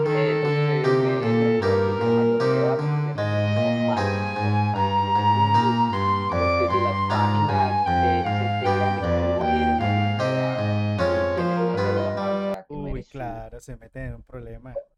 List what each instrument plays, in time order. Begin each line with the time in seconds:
0.06 harpsichord D#3, cello D#3, violin A4, recorder A4
0.45 harpsichord D3, cello D3
0.84 harpsichord C3 A#3 D#4 G4, cello C3, violin G4, recorder G4
1.23 harpsichord A#2, cello A#2, violin A4, recorder A4
1.60 harpsichord G2 A#3 D#4 G4, cello G2, violin A#4, recorder A#4
2.01 harpsichord A#2, cello A#2
2.40 harpsichord C3 A#3 D#4 G4, cello C3
2.79 cello D3, harpsichord D3
3.18 cello G#2, harpsichord G#2 G#3, violin D#5, recorder D#5
3.57 harpsichord A#2, cello A#2
3.97 harpsichord G2 C4 D#4 G#4, cello G2, violin G#5, recorder G#5
4.36 harpsichord G#2, cello G#2
4.75 cello G2, harpsichord G2, violin A#5, recorder A#5
5.16 harpsichord G#2, cello G#2
5.54 harpsichord A#2 A#3 D#4 A#4, cello A#2
5.93 cello G2, harpsichord G2, violin C6, recorder C6
6.32 harpsichord F2, cello F2, recorder D5, violin D6
6.70 harpsichord G2, cello G2, violin C6, recorder C6
7.09 harpsichord G#2 G#3 D4 F4, cello G#2, recorder A#5, violin A#5
7.48 harpsichord G2, cello G2, recorder G#5, violin G#5
7.86 cello F2, harpsichord F2, recorder G5, violin G5
8.25 cello G#2, harpsichord G#2, recorder F5, violin F5
8.63 cello G2, harpsichord G2 B3 G4, recorder G5, violin G5
9.02 cello F2, harpsichord F2, recorder D5, violin D5
9.41 cello D#2, harpsichord D#2, violin G5, recorder G5
9.80 cello G#2, harpsichord G#2, recorder F5, violin F5
10.19 harpsichord C3 C4 G4, cello C3, violin D#5, recorder D#5
10.59 cello G#2, harpsichord G#2
10.98 cello F2, harpsichord F2 G#3 C#4 F4, violin C#5, recorder C#5
11.38 harpsichord F3, cello F3, violin C5, recorder C5
11.56 violin A#4, recorder A#4
11.75 cello G2, harpsichord G2 B3 F4, violin B4, recorder B4
11.96 violin D#5, recorder D#5
12.17 harpsichord G3, cello G3, violin D5, recorder D5